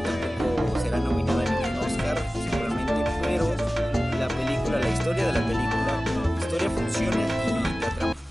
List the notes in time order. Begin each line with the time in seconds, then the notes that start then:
Already playing: E2 D5
0.04 B2 E3 G#3 B3 E4, high bongo, high conga, high timbale
0.22 E4, high bongo, high conga, high timbale
0.40 B2 E3 G#3 B3 E4, high bongo, high conga, high timbale
0.57 B1 G#3 B3 E4 G#4, high conga, high timbale
0.75 B4, muted nylon-string guitar stroke, low bongo, high conga, high timbale
0.93 G#3 B3 E4 G#4, low bongo, high conga, low timbale
1.10 F1, low bongo, low timbale
1.28 G#3 B3 E4 C5, low bongo, high conga, low timbale
1.46 C3 F3 A3 C4 F4 A5, high bongo, high conga, high timbale, maracas
1.64 A4 F5, high conga, high timbale, maracas
1.81 C3 F3 A3 C4 F4, high bongo, high conga, low timbale, maracas
1.99 A1 A3 C4 F4 E5, high conga, high timbale, maracas
2.04 F5
2.09 E5
2.17 F5, muted nylon-string guitar stroke, high bongo, high timbale, maracas
2.34 A3 C4 F4 F5, high conga, maracas
2.52 D2, high bongo, low bongo, high conga, high timbale, low timbale, maracas
2.70 A3 C4 F4 A4 A5, maracas
2.88 D3 A3 D4 F4, high bongo, high conga, high timbale, maracas
3.05 F4, high bongo, high conga, high timbale
3.23 D3 A3 D4 F4, high bongo, high conga, high timbale, low timbale, maracas
3.41 A1 A3 D4 F4 A4, high bongo, high conga, maracas
3.58 D5, muted nylon-string guitar stroke, high bongo, high conga, high timbale, maracas
3.76 A3 D4 F4 A4, high bongo, high conga, high timbale, maracas
3.93 E1 F5, high bongo, low bongo, high conga, low timbale, maracas
4.12 A3 D4 F4 B4 E5, high timbale, maracas
4.29 B2 E3 G#3 B3 E4 E5, high bongo, high conga, high timbale, maracas
4.47 G#4, high conga, high timbale
4.65 B2 E3 G#3 B3 E4 D5, high bongo, high conga, low timbale, maracas
4.82 B1 G#3 B3 E4 E5, high conga, high timbale, maracas
5.00 muted nylon-string guitar stroke, high bongo, high conga, high timbale, maracas
5.18 G#3 B3 E4 G#5, maracas
5.35 A1, high bongo, low bongo, high conga, high timbale, low timbale, maracas
5.53 G#3 B3 E4 A4 A5, high conga, maracas
5.71 E3 A3 C4 E4, high bongo, high conga, high timbale, maracas
5.89 E4, high bongo, high conga, high timbale, maracas
6.06 E3 A3 C4 E4, high bongo, high conga, high timbale, low timbale, maracas
6.24 E2 A3 C4 E4 A4, high bongo, high conga, maracas
6.42 C5, muted nylon-string guitar stroke, high bongo, high conga, high timbale, maracas
6.59 A3 C4 E4 A4, high bongo, high conga, high timbale, maracas
6.76 A1 C5, high bongo, low bongo, high conga, low timbale, maracas
6.94 A3 C4 E4 C5 D5, high conga, high timbale, maracas
7.12 E3 A3 C4 E4 E5, high bongo, high conga, high timbale, maracas
7.30 C4 E5, high conga, high timbale
7.47 E3 A3 C4 E4, high bongo, high conga, low timbale, maracas
7.64 E2 A4 G#5, high conga, low conga, high timbale, maracas
7.82 A5, muted nylon-string guitar stroke, high bongo, high conga, high timbale, maracas
8.00 A3 C4 E4 G#5, high conga, maracas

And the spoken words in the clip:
tampoco será nominada a ningún Oscar, seguramente, pero la película, la historia de la película, la historia funciona y te atrapa.